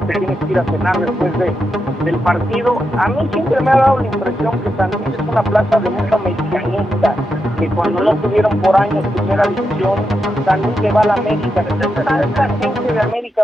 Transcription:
0.01 G#2
0.14 G#3
0.28 C#3
0.41 D#3
0.54 B2
0.67 G#2
0.81 G#2
0.94 G#3
1.07 B3
1.21 D#3
1.34 B2
1.47 G#2
1.60 G#2
1.74 G#3
1.87 C#3
2.00 D#3
2.14 B2
2.27 G#2
2.40 G#2
2.53 G#3
2.66 B3
2.80 D#3
2.93 B2
3.06 G#2
3.20 G#2
3.33 G#3
3.46 C#3
3.60 D#3
3.73 B2
3.86 G#2
4.00 G#2
4.13 G#3
4.26 B3
4.39 D#3
4.53 B2
4.66 G#2
4.79 G#2
4.92 G#3
5.06 C#3
5.19 D#3
5.32 B2
5.45 G#2
5.59 G#2
5.72 G#3
5.86 B3
5.99 G#2
6.12 G#3
6.25 G#2
6.38 D#3
6.52 F#3
6.65 B2
6.78 G#2
6.91 G#2
7.05 G#3
7.18 C#3
7.31 D#3
7.44 B2
7.58 G#2
7.71 G#2
7.84 G#3
7.98 B3
8.11 D#3
8.24 B2
8.38 G#2
8.51 G#2
8.64 G#3
8.77 C#3
8.91 D#3
9.04 B2
9.17 G#2
9.30 G#2
9.44 G#3
9.57 B3
9.70 D#3
9.83 B2
9.97 G#2
10.10 G#2
10.23 G#3
10.36 C#3
10.50 D#3
10.63 B2
10.77 G#2
10.90 G#2
11.03 G#3
11.16 B3
11.29 D#3
11.43 B2
11.56 G#2
11.70 G#2
11.83 G#3
11.96 C#3
12.09 D#3
12.22 B2
12.36 G#2
12.49 G#2
12.62 G#3
12.76 B3
12.89 D#3
13.02 B2

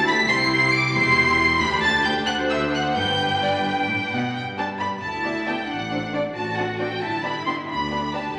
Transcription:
Already playing: D2 E4 G4
0.06 B5 B6
0.28 C2 E4 G4 C6 C7
0.51 C6 C7
0.72 D6 D7
0.94 E1 E2 E4 G4 C6 C7
1.60 D2 D4 G4 B5 B6
1.82 A5 A6
2.04 G5 G6
2.27 D2 D4 C5 F#5 F#6
2.50 E5 E6
2.72 F#5 F#6
2.95 G1 G2 D4 B4 G5 G6
3.43 D5
3.65 G2 G5
3.89 A2
4.12 B2 F#5
4.35 G2 G5
4.58 B3 D4 G4 D5 A5
4.80 B3 D4 G4 D5 B5
5.02 D2 E4 A5
5.24 B3 D4 G4 D5
5.47 B3 D4 G4 D5 G5
5.69 A1 D4 F#5
5.91 C4 D4 D5
6.13 C4 D4 D5
6.35 A1 F#4 A5
6.57 C4 D4 D5 F#5
6.79 C4 D4 D5 G5
7.01 G1 E4 A5
7.23 B3 D4 G4 D5 B5
7.46 B3 D4 G4 D5 C6
7.69 D2 D4 B5
7.91 B3 D4 G4 D5
8.13 B3 D4 G4 D5 A5
8.35 B1 G4

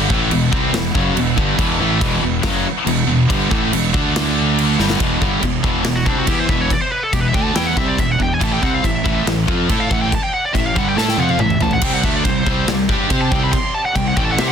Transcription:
Already playing: G3 E4 B4 F#5
0.10 A1 A2 E3 A3, kick
0.30 E1 E2 B2, crash
0.52 C2 C3 G3 C4, kick
0.73 E1 E2 B2, snare, crash
0.94 F#1 F#2 C#3 F#3, kick
1.15 E1 E2 B2, crash
1.36 G1 G2 D3 G3, kick
1.58 E1 E2 B2 E3, kick, crash
1.80 A1 A2 E3 A3
2.00 E1 E2 B2 E3, kick, crash
2.22 E1 E2 B2
2.42 F#1 F#2 C#3 F#3, kick, snare, crash
2.86 E1 E2 B2, crash
3.07 E1 E2 B2
3.29 G1 G2 D3 G3, kick, crash
3.50 A1 A2 E3 A3, kick
3.72 E1 E2 B2, crash
3.93 D2 D3 A3 D4 A4 E5, kick
4.16 snare, crash
4.58 crash
4.77 G1 G2 D3 G3 E4 B4 F#5, snare
4.90 snare
4.99 E1 E2 B2 E3, kick, china
5.20 G1 G2 D3 G3, kick
5.42 E1 E2 B2, kick, china
5.63 E1 E2 B2 E3, kick
5.84 E1 E2 B2, snare, china
5.96 F#4
6.05 C2 C3 G3 C4 D4, kick
6.18 F#4
6.27 E2 E3 B3 E4 G4, kick, china
6.39 C5
6.48 E1 E2 B2 E3 E5, kick
6.61 C#5
6.70 D5, kick, china
6.82 C5
6.92 B4
7.03 A4
7.13 E1 E2 B2 G4, kick, china
7.20 B4
7.28 E5
7.33 D2 D3 A3 D4 G5, kick
7.44 A5
7.55 E2 E3 B3 E4 G5, snare, china
7.66 F#5
7.77 C2 C3 G3 C4 E5, kick
7.88 D5
7.98 E1 E2 B2 E5, kick, china
8.11 F#5
8.19 E1 E2 B2 G5, kick
8.33 G#5
8.40 A1 A2 E3 A3 A5, kick, china
8.53 G5
8.62 C2 C3 G3 C4 F#5, kick
8.74 F5
8.84 A1 A2 E3 E5, kick, china
9.04 A1 A2 E3 A3, kick
9.26 A1 A2 E3, snare, china
9.48 F2 F3 C4 F4, kick
9.69 A2 A3 E4 A4, kick, china
9.80 F5
9.90 A1 A2 E3 A3 F#5, kick
10.02 G5
10.12 A5, kick, china
10.23 G5
10.34 F#5
10.45 D5
10.54 A1 A2 E3 E5, kick, china
10.66 F5
10.76 G1 G2 D3 G3 F#5, kick
10.88 G5
10.96 A2 A3 E4 A4 A5, snare
11.08 G5, snare
11.17 F2 F3 C4 F4 F#5, high tom
11.29 F5, high tom
11.39 A1 A2 E3 E5, mid tom
11.50 mid tom
11.61 A1 A2 E3 A5, floor tom
11.71 F#5, floor tom
11.81 C2 C3 G3 C4 G4 D5 G5, kick, china, splash, crash
11.94 F#5
12.03 D2 D3 A3 D4 E5, kick
12.16 D5
12.24 C2 C3 G3 C5, kick, china
12.46 C2 C3 G3 C4, kick
12.68 C2 C3 G3, snare, china
12.89 G2 G3 D4 G4, kick
13.10 C3 C4 G4 C5, kick, china
13.21 A5
13.31 C2 C3 G3 C4 G5, kick
13.43 B5
13.53 C6, kick, china
13.74 A5
13.85 F#5
13.95 C2 C3 G3 G5, kick, china
14.08 F#5
14.16 A1 A2 E3 A3 G5, kick
14.25 A5
14.32 F#5
14.38 C3 C4 G4 C5 E5, snare, china
14.47 F#5

